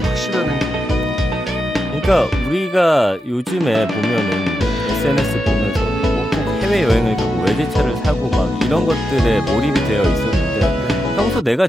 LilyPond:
<<
  \new Staff \with { instrumentName = "Alto saxophone" } { \time 4/4 \key cis \minor \tempo 4 = 105 dis''4. dis''4 dis''4 d''8~ | d''4. r4 e''16 d''16 d''4 | b'4 cis''4 a'4 gis'4 | fis'2 r4. gis'8~ |
gis'4 b'4 cis''8 b'4. | }
  \new Staff \with { instrumentName = "FM electric piano" } { \time 4/4 \key cis \minor <a dis' fis' b'>16 r16 <a dis' fis' b'>8. r16 <a dis' fis' b'>4~ <a dis' fis' b'>16 r4 r16 | r1 | <a b cis' e' b'>16 r16 <a b cis' e' b'>8. r16 <a b cis' e' gis'>8. r16 <a b cis' e' b'>8 r16 <a b cis' e' b'>8 r16 | <a b dis' fis' b'>16 r16 <a b dis' fis' a'>8. r16 <a b dis' fis' b'>8. r16 <a b dis' fis' b'>8 r16 <a b dis' fis' b'>8 r16 |
<b cis' e' gis' cis''>16 r16 <b cis' e' gis' cis''>8. r16 <b cis' e' gis' dis''>8. r16 <b cis' e' gis' e''>8 r16 <b cis' e' gis' b'>16 <a cis' e' fis' cis''>8 | }
  \new Staff \with { instrumentName = "FM electric piano" } { \clef bass \time 4/4 \key cis \minor b,4 r2. | r1 | a,4. r2 r8 | b,4. r2 r8 |
cis4. r2 r8 | }
  \new Staff \with { instrumentName = "Clean electric guitar" } { \time 4/4 \key cis \minor <fis b dis' a'>16 r16 <fis b dis' a'>16 <fis b dis' a'>16 r16 <fis b dis' a'>16 r8. <fis b dis' a'>16 <fis b dis' a'>16 r8. <fis b dis' a'>16 r16 | r1 | r1 | r1 |
r1 | }
  \new Staff \with { instrumentName = "String machine" } { \time 4/4 \key cis \minor << { dis'1 | r1 | <a cis'>1 | <a dis''>1 |
<cis gis b e'>2.~ <cis gis b e'>8 <fis cis' a'>8 | } \\ { <a b>1 | r1 | b1~ | b1 |
r2. r8 gis''8 | } >> }
  \new Staff \with { instrumentName = "Fretless electric bass" } { \clef bass \time 4/4 \key cis \minor b,,8 r16 b,,16 b,,8 b,,8 b,,8 b,,8 b,,8 b,,8 | r1 | a,,8 a,,8 a,,8 a,,8 a,,8 a,,8 gis,,8 a,,8 | b,,8 b,,8 b,,8 b,,8 b,,8 b,,8 a,,8 b,,8 |
cis,8 cis,8 cis,8 cis,8 cis,8 cis,8 b,,8 fis,,8 | }
  \new DrumStaff \with { instrumentName = "Drums" } \drummode { \time 4/4 <hh bd>8 hh8 <hh sn>8 <hh bd>8 <hh bd>8 hh8 <hh sn>8 <hho bd>8 | <bd sn>4 r4 sn16 sn16 sn16 sn16 sn16 sn16 sn16 sn16 | <cymc hh bd>8 hh8 <hh sn tamb>8 <hh bd>8 <hh bd>8 <hh bd>8 <hh sn tamb>8 hho8 | <hh bd>8 hh8 <hh sn tamb>8 <hh bd>8 <hh bd>8 <hh bd>8 <hh sn tamb>8 hho8 |
<hh bd>8 hh8 <hh sn tamb>8 <hh bd>8 <hh bd>8 <hh bd>8 <hh sn tamb>8 hho8 | }
>>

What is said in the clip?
확실한 행복일까요? 그러니까 우리가 요즘에 보면은 예. SNS 보면서 뭐꼭 해외 여행을 가고 외제차를 사고 막 이런 것들에 몰입이 되어 있었는데 네. 평소 내가